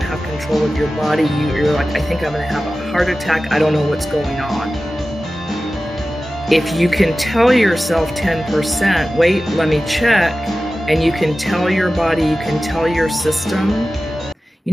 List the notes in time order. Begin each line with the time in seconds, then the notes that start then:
0.00 F2 F3 C4 F4, kick, open hi-hat
0.25 D2 D3 A3 D4
0.49 D2 D3 A3, snare, open hi-hat
0.74 A2 A3 E4 A4, kick
1.02 snare
1.24 F2 F3 C4 F4 C5, mid tom
1.50 kick
1.64 snare
1.74 D2 D3 A3 D4 D5, floor tom
1.88 snare
1.99 D2 D3 A3 D4, kick, closed hi-hat
2.24 F5, closed hi-hat
2.49 C2 C3 G3 C4, snare, closed hi-hat
2.73 D2 D3 A3 D5, closed hi-hat
2.98 D2 D3 A3 D4 D5, kick, closed hi-hat
3.24 D2 D3 A3 C5, closed hi-hat
3.48 F2 F3 C4 F4, snare, closed hi-hat
3.75 D5, closed hi-hat
3.99 G2 G3 D4 G4, kick, closed hi-hat
4.24 A2 A3 E4 A4 F5, kick, closed hi-hat
4.49 D2 D3 A3, snare, closed hi-hat
4.74 D2 D3 A3 D4 D5, kick, closed hi-hat
4.99 D2 D3 A3 D5, kick, closed hi-hat
5.23 F2 F3 C4 F4 C5, closed hi-hat
5.48 snare, closed hi-hat
5.73 A2 A3 E4 A4 D5, kick, closed hi-hat
5.97 D2 D3 A3 D4, kick, closed hi-hat
6.22 F5, closed hi-hat
6.47 C2 C3 G3 C4, snare, closed hi-hat
6.60 E5
6.72 D2 D3 A3 D5, closed hi-hat
6.97 D2 D3 A3 D4 D5, kick, closed hi-hat
7.23 D2 D3 A3 C5, closed hi-hat
7.47 F2 F3 C4 F4, snare, closed hi-hat
7.72 D5, closed hi-hat
7.96 G2 G3 D4 G4, kick, closed hi-hat
8.22 A2 A3 E4 A4 F5, kick, closed hi-hat
8.47 D2 D3 A3 D5, snare, closed hi-hat
8.71 D2 D3 A3 D4 F5, kick, closed hi-hat
8.96 D2 D3 A3, kick, closed hi-hat
9.21 F2 F3 C4 F4 C5, closed hi-hat
9.46 snare, closed hi-hat
9.71 A2 A3 E4 A4 D5, kick, closed hi-hat
9.96 D2 D3 A3 D4, kick, closed hi-hat
10.21 F5, closed hi-hat
10.46 C2 C3 G3 C4, snare, closed hi-hat
10.71 D2 D3 A3 F5, closed hi-hat
10.95 D2 D3 A3 D4, kick, closed hi-hat
11.20 D2 D3 A3 C5, closed hi-hat
11.45 F2 F3 C4 F4, snare, closed hi-hat
11.70 D5, closed hi-hat
11.95 G2 G3 D4 G4, kick, closed hi-hat
12.19 A2 A3 E4 A4 F5, kick, closed hi-hat
12.44 D2 D3 A3, snare, closed hi-hat
12.69 D2 D3 A3 D4 A5, kick, closed hi-hat
12.94 D2 D3 A3, kick, closed hi-hat
13.19 F2 F3 C4 F4 C5, closed hi-hat
13.45 snare, closed hi-hat
13.69 A2 A3 E4 A4 D5, kick, closed hi-hat
13.94 D2 D3 A3 D4, kick, closed hi-hat
14.20 D5, closed hi-hat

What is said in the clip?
have control of your body you, you're like i think i'm going to have a heart attack i don't know what's going on if you can tell yourself 10%, wait, let me check, and you can tell your body, you can tell your system, you